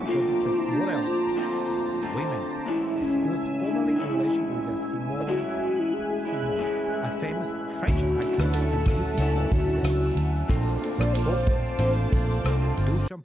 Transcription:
0.00 2.63 D6 loud
0.05 1.35 A#2 medium
0.05 1.35 D3 medium
0.05 1.37 A3 medium
0.05 0.59 F4 loud
0.05 2.65 C5 medium
0.05 2.65 A5 medium
0.05 2.65 A#5 medium
0.10 1.36 C4 loud
0.10 1.37 F4 loud
0.58 0.74 E4 loud
0.73 1.08 D4 loud
1.06 2.03 F4 loud
1.36 2.01 A#2 medium
1.36 2.00 D3 medium
1.36 2.02 A3 medium
1.36 2.02 C4 medium
1.36 2.03 F4 medium
2.01 2.67 D3 medium
2.01 2.67 A3 medium
2.01 2.68 C4 medium
2.01 2.68 F4 medium
2.66 3.64 A2 loud
2.66 3.98 E3 medium
2.66 3.65 G#3 medium
2.66 4.00 C#4 medium
2.66 3.03 E4 loud
2.66 3.64 E4 loud
2.66 10.46 E5 medium
2.66 7.85 G#5 medium
2.66 5.26 E6 medium
3.02 3.68 C#4 loud
3.64 3.98 G#3 soft
3.64 4.00 D4 loud
3.64 3.97 E4 medium
3.96 5.26 A2 medium
3.96 5.27 E3 medium
3.96 5.27 G#3 medium
3.96 4.96 E4 loud
4.00 5.28 C#4 medium
4.00 5.29 E4 medium
5.27 6.25 A2 medium
5.27 6.58 E3 medium
5.27 6.26 G#3 medium
5.27 6.26 C#4 loud
5.27 6.25 E4 loud
5.27 5.81 F#4 loud
5.27 7.86 F#6 loud
5.79 5.95 E4 loud
5.93 6.24 G#4 loud
6.24 6.59 C#4 soft
6.24 6.58 E4 soft
6.24 7.51 G#4 loud
6.28 6.59 G#3 soft
6.57 7.88 A2 medium
6.57 7.87 E3 medium
6.57 7.88 G#3 medium
6.61 7.89 C#4 medium
6.61 7.89 E4 medium
7.87 8.14 D2 loud
7.87 8.88 D3 medium
7.87 8.86 F#3 medium
7.87 8.75 A3 medium
7.87 8.86 C#4 medium
7.87 8.76 D4 medium
7.87 8.76 E4 medium
7.87 8.84 E4 loud
7.87 8.76 F#4 medium
7.87 8.42 F#4 loud
7.87 8.77 C#5 medium
7.87 10.47 F#5 medium
7.87 10.47 A5 medium
7.87 10.47 E6 medium
7.87 kick loud
7.87 ride medium
7.87 shaker medium
8.07 shaker medium
8.22 ride soft
8.22 shaker medium
8.38 9.15 D2 medium
8.38 8.54 B4 loud
8.38 cross-stick medium
8.38 shaker soft
8.53 8.85 A4 loud
8.53 ride medium
8.53 tambourine medium
8.53 shaker medium
8.71 shaker medium
8.85 9.18 F#3 soft
8.85 9.19 C#4 soft
8.85 9.19 E4 soft
8.85 9.17 A4 loud
8.85 kick medium
8.85 cross-stick loud
8.85 ride soft
8.85 shaker soft
9.04 shaker soft
9.17 9.44 C#2 medium
9.17 10.49 F#3 medium
9.17 10.06 A3 medium
9.17 10.50 C#4 medium
9.17 10.06 D4 medium
9.17 10.07 E4 medium
9.17 10.07 F#4 medium
9.17 9.54 A4 loud
9.17 10.07 C#5 medium
9.17 ride medium
9.17 shaker medium
9.22 10.50 E4 medium
9.38 shaker soft
9.51 9.78 D2 medium
9.51 10.17 F#4 medium
9.51 kick loud
9.51 ride soft
9.51 shaker medium
9.69 shaker medium
9.83 10.09 C#2 medium
9.83 cross-stick medium
9.83 ride medium
9.83 tambourine medium
9.83 shaker medium
10.02 shaker soft
10.15 10.42 D2 medium
10.15 ride soft
10.15 shaker medium
10.36 shaker medium
10.48 10.75 A#1 loud
10.48 11.47 A#2 medium
10.48 11.47 D3 medium
10.48 11.49 A3 medium
10.48 11.36 A#3 medium
10.48 11.47 C4 loud
10.48 11.36 D4 medium
10.48 11.37 F4 medium
10.48 11.45 F4 medium
10.48 11.01 A4 loud
10.48 11.37 A4 medium
10.48 13.07 C5 medium
10.48 11.38 C5 medium
10.48 13.08 F5 medium
10.48 13.07 A5 medium
10.48 13.08 D6 medium
10.48 kick loud
10.48 ride medium
10.48 shaker medium
10.69 shaker medium
10.84 ride soft
10.84 shaker medium
10.98 11.75 A#1 medium
10.98 11.14 D5 loud
10.98 cross-stick medium
10.98 shaker soft
11.13 11.78 C5 loud
11.13 ride medium
11.13 tambourine medium
11.13 shaker medium
11.33 shaker medium
11.46 11.78 A3 soft
11.46 11.78 C4 soft
11.46 11.79 F4 soft
11.46 kick loud
11.46 ride soft
11.46 shaker medium
11.65 shaker medium
11.78 12.05 A1 loud
11.78 12.42 D3 medium
11.78 12.44 A3 loud
11.78 12.67 A#3 medium
11.78 12.44 C4 medium
11.78 12.67 D4 medium
11.78 12.67 F4 medium
11.78 12.45 F4 medium
11.78 12.67 A4 medium
11.78 11.93 C5 loud
11.78 12.68 C5 medium
11.78 ride medium
11.78 shaker medium
11.99 shaker soft
12.11 12.39 A#1 medium
12.11 12.73 A4 medium
12.11 kick loud
12.11 ride soft
12.11 shaker medium
12.30 shaker medium
12.43 12.71 C2 loud
12.43 13.08 D3 medium
12.43 13.08 A3 medium
12.43 13.08 C4 medium
12.43 13.08 F4 medium
12.43 cross-stick loud
12.43 ride medium
12.43 tambourine medium
12.43 shaker medium
12.63 shaker soft
12.77 13.04 G1 loud
12.77 ride soft
12.77 shaker soft
12.96 shaker medium

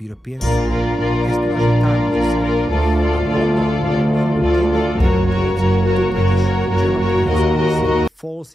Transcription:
0.41 0.92 A#1 soft
0.41 0.93 A#2 soft
0.41 2.67 A#3 soft
0.41 2.67 D4 soft
0.41 0.69 F4 soft
0.41 0.69 A#4 soft
0.41 0.69 D5 soft
0.41 taiko soft
0.41 triangle soft
0.70 0.98 F4 soft
0.70 0.98 A#4 soft
0.70 0.97 D5 soft
0.98 1.49 A#1 soft
0.98 1.50 A#2 soft
0.98 1.27 F4 soft
0.98 1.27 A#4 soft
0.98 1.26 D5 soft
1.28 1.55 F4 soft
1.28 1.55 A#4 soft
1.28 1.55 D5 soft
1.56 2.06 A#1 soft
1.56 2.07 A#2 soft
1.56 1.83 F4 soft
1.56 1.82 A#4 soft
1.56 1.84 D5 soft
1.83 2.12 F4 soft
1.83 2.12 A#4 soft
1.83 2.12 D5 soft
2.13 2.64 A#1 soft
2.13 2.64 A#2 soft
2.13 2.41 F4 soft
2.13 2.41 A#4 soft
2.13 2.41 D5 soft
2.42 2.69 F4 soft
2.42 2.70 A#4 soft
2.42 2.69 D5 soft
2.70 3.21 D2 soft
2.70 3.22 D2 soft
2.70 5.00 A3 soft
2.70 2.98 F4 soft
2.70 4.96 F4 soft
2.70 2.98 A4 soft
2.70 2.99 D5 soft
2.99 3.25 F4 soft
2.99 3.27 A4 soft
2.99 3.27 D5 soft
3.26 3.78 D2 soft
3.26 3.54 F4 soft
3.26 3.56 A4 soft
3.26 3.56 D5 soft
3.55 3.83 F4 soft
3.55 3.84 A4 soft
3.55 3.84 D5 soft
3.84 4.35 D2 medium
3.84 4.36 D2 soft
3.84 4.11 F4 soft
3.84 4.13 A4 soft
3.84 4.13 D5 soft
4.12 4.40 F4 soft
4.12 4.41 A4 soft
4.12 4.42 D5 soft
4.41 4.93 D2 medium
4.41 4.93 D2 soft
4.41 4.69 F4 soft
4.41 4.69 A4 soft
4.41 4.71 D5 soft
4.70 4.98 F4 soft
4.70 4.98 A4 soft
4.70 4.99 D5 soft
4.98 5.50 F#1 medium
4.98 5.50 F#2 medium
4.98 8.08 A#3 soft
4.98 5.26 F#4 soft
4.98 8.08 F#4 soft
4.98 5.28 A#4 soft
4.98 5.27 C#5 soft
4.98 taiko soft
5.27 5.54 F#4 soft
5.27 5.56 A#4 soft
5.27 5.56 C#5 soft
5.55 6.07 F#1 medium
5.55 6.07 F#2 soft
5.55 5.83 F#4 soft
5.55 5.84 A#4 soft
5.55 5.85 C#5 soft
5.84 6.12 F#4 soft
5.84 6.13 A#4 soft
5.84 6.14 C#5 soft
6.13 6.64 F#1 medium
6.13 6.65 F#2 medium
6.13 6.40 F#4 soft
6.13 6.42 A#4 soft
6.13 6.42 C#5 soft
6.41 6.69 F#4 soft
6.41 6.69 A#4 soft
6.41 6.71 C#5 soft
6.70 7.21 F#1 medium
6.70 7.22 F#2 soft
6.70 6.98 F#4 soft
6.70 6.98 A#4 soft
6.70 6.99 C#5 soft
6.99 7.27 F#4 soft
6.99 7.27 A#4 soft
6.99 7.28 C#5 soft
7.28 7.79 D#2 medium
7.28 7.55 F#4 soft
7.28 7.56 A#4 medium
7.28 7.55 D#5 soft
7.56 7.84 F#4 soft
7.56 7.84 A#4 soft
7.56 7.84 D#5 soft
7.85 8.08 D#2 medium
7.85 8.08 F#4 medium
7.85 8.08 A#4 medium
7.85 8.08 D#5 soft

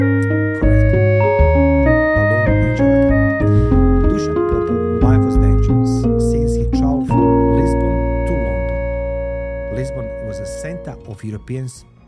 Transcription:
0.00 0.43 G#2 medium
0.00 0.16 C#4 medium
0.00 0.62 A#4 medium
0.30 0.54 D#4 medium
0.62 0.89 G#1 medium
0.62 0.86 D#4 medium
0.62 1.82 C#5 medium
0.93 1.19 G#2 medium
0.93 1.16 F#4 medium
1.20 1.47 G#4 medium
1.20 3.43 A#5 medium
1.39 1.85 D#2 medium
1.55 1.78 C#4 medium
1.85 1.98 A#1 medium
1.85 2.32 D#4 medium
1.85 2.48 D#5 medium
2.16 2.42 G#2 medium
2.46 2.60 G#1 medium
2.46 2.71 D#4 medium
2.46 2.81 C5 medium
2.62 3.02 A#1 medium
2.79 3.26 C#4 medium
2.79 3.10 C#5 medium
3.08 3.22 G#1 medium
3.08 3.44 D#5 medium
3.40 3.54 G#2 medium
3.40 3.64 D#4 medium
3.40 6.39 G#4 medium
3.55 3.69 A#1 medium
3.71 4.05 F1 medium
3.71 3.96 C4 medium
4.04 4.31 D#2 medium
4.04 4.28 D#4 medium
4.36 4.61 F4 medium
4.52 4.94 F2 medium
4.69 4.94 A#3 medium
5.01 5.16 G#1 medium
5.01 5.52 C4 medium
5.35 5.64 G#1 medium
5.69 6.87 A#1 medium
5.69 5.95 C4 medium
6.04 6.56 A#3 medium
6.73 7.00 C4 medium
7.09 10.96 A#1 medium
7.09 10.97 A#3 medium
7.09 10.97 C#5 medium
7.09 10.98 A#5 medium
7.13 11.00 C#4 medium
7.18 11.05 F4 medium
7.22 11.09 A#4 medium

